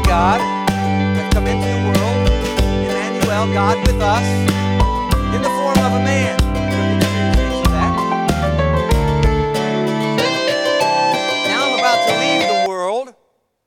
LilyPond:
<<
  \new Staff \with { instrumentName = "Upright piano" } { \time 4/4 \key g \mixolydian \tempo 4 = 95 d'''8 b''8 g''2 r4 | r2. r8 b''8 | d'''8 b''8 <e'' g''>2 r4 | d'''16 cis'''16 c'''16 g''16 f''16 d''16 cis''16 c''16 bes'8 a'4. |
r1 | }
  \new Staff \with { instrumentName = "Lead electric guitar" } { \time 4/4 \key g \mixolydian r1 | r1 | r1 | r1 |
c''8 d''8 a''8 g''4 f''8 g''8 f''8 | }
  \new Staff \with { instrumentName = "Twelve-string acoustic guitar" } { \time 4/4 \key g \mixolydian <g d' a' b'>8 <g d' a' b'>8 <g d' a' b'>16 <d' a' b'>8 <d' a' b'>8 <d' a' b'>16 <g d' a' b'>8 <g d' a' b'>8 <g d' a' b'>16 <d' a' b'>16 | <g d' a' b'>8 <g d' a' b'>8 <g d' a' b'>16 <d' a' b'>8 <d' a' b'>8 <d' a' b'>16 <g d' a' b'>8 <g d' a' b'>8 <g d' a'>16 <d' a' b'>16 | <g c' e' c''>8 <g c' e' c''>8 <g c' e' c''>16 <c' e' c''>8 <c' e' c''>8 <c' e' c''>16 <g c' e' c''>8 <g c' e' c''>8 <g c' e' c''>16 <c' e' c''>16 | <f g c' g' a'>8 <g c' g' a'>8 <f g c' g' a'>16 <c' g' a'>8 <c' g' a'>16 <d fis a d' e' a'>16 <a d' e' a'>16 <a d' e' a'>8 <d fis a d' e' a'>8 <a d' e' a'>16 <a d' e' a'>16 |
<c e g d' e' c''>16 <g d' e' c''>16 <g d' e' c''>16 <g d' e' c''>16 <c e g d' e' c''>8 <g d' e' c''>16 <g d' e' c''>16 <g d' e' c''>16 <g d' e' c''>8 <g d' e' c''>16 <c e g d' e' c''>8 <g d' c''>8 | }
  \new Staff \with { instrumentName = "Clean electric guitar" } { \time 4/4 \key g \mixolydian g8 d'8 g8 d'8 g8 b8 d'8 a'8 | g8 d'8 g8 d'8 g8 b8 d'8 a'8 | g8 c'8 g8 c'8 g8 e'8 c'8 g'8 | f8 a8 f8 a8 d8 d'8 a8 e'8 |
r1 | }
  \new Staff \with { instrumentName = "Fingered electric bass" } { \clef bass \time 4/4 \key g \mixolydian g,8 r8 g,4 g,2 | g,8 r8 g,4 g,2 | g,8 r8 g,4 g,2 | f,8 r8 ees,4 d,4 r4 |
r1 | }
  \new DrumStaff \with { instrumentName = "Drums" } \drummode { \time 4/4 <hh bd>4 <hh sn>4 <hh bd>4 <hh sn>8 bd16 sn16 | <hh bd>4 <hh sn>4 <hh bd>4 <hh sn>8 bd8 | <hh bd>4 <hh sn>4 <hh bd>4 <hh sn>8 bd8 | <hh bd>4 <hh sn>4 <hh bd>8 bd8 r4 |
r4 r4 r4 r4 | }
>>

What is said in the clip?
God, I've come into the world, Emmanuel, God with us, in the form of a man. Philippians 2 speaks of that. Now I'm about to leave the world,